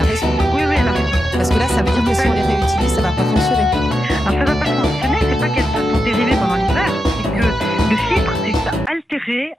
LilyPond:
<<
  \new Staff \with { instrumentName = "Lead electric guitar" } { \time 4/4 \key e \dorian \tempo 4 = 162 a'4 g'4 b'8 cis''4 r8 | b'8 b'8 b'8 g'2 a'8~ | a'4 fis'4 b'8 cis''4 r8 | d''8 e''8 d''8 a'2 a'8~ |
a'4 g'4 b'8 cis''4 r8 | b'8 b'8 b'8 a'2 r8 | }
  \new Staff \with { instrumentName = "Clean electric guitar" } { \time 4/4 \key e \dorian r8 <e g b fis'>8 r4 <e g b fis'>8 r4 <e g b fis'>8 | r8 <e g b fis'>8 r4 <e g b fis'>8 r4 <e g b fis'>8 | r8 <d a d' fis'>8 r4 <d a d' fis'>8 r4 <d a d' fis'>8 | r8 <d a d' fis'>8 r4 <d a d' fis'>8 r4 <d a d' fis'>8 |
r8 <e g cis' e'>8 r4 <e g cis' e'>8 r4 <e g cis' e'>8 | r8 <e g cis' e'>8 r4 <e g cis' e'>8 r4 <e g cis' e'>8 | }
  \new Staff \with { instrumentName = "Picked electric bass" } { \clef bass \time 4/4 \key e \dorian e,,8 d,8 e,8 e,,8 e,,8 d,8 e,,8 e,,8 | e,,8 d,8 e,8 e,,8 e,,8 d,8 e,,8 cis,8 | d,8 b,8 d8 d,8 d,8 b,8 d,8 d,8 | d,8 b,8 d8 d,8 d,8 b,8 d,8 g,,8 |
a,,8 g,8 a,8 a,,8 a,,8 g,8 a,,8 a,,8 | a,,8 g,8 a,8 a,,8 a,,8 g,8 a,,8 a,,8 | }
  \new DrumStaff \with { instrumentName = "Drums" } \drummode { \time 4/4 <cymc bd>8 hh8 <hh bd ss>8 hh8 <hh bd>8 hh8 <hh bd ss>8 hh8 | <hh bd>8 hh8 <hh bd ss>8 hh8 <hh bd>8 hh8 <hh bd ss>8 hh8 | <hh bd>8 hh8 <hh bd sn>8 hh8 <hh bd>8 hh8 <hh bd sn>8 hh8 | <hh bd>8 hh8 <hh bd sn>8 hh8 <hh bd>8 hh8 <hh bd sn>8 hh8 |
<hh bd>8 hh8 <hh bd sn>8 hh8 <hh bd>8 hh8 <hh bd sn>8 hh8 | <hh bd>8 hh8 <hh bd sn>8 hh8 <hh bd>8 hh8 <hh bd sn>8 hh8 | }
>>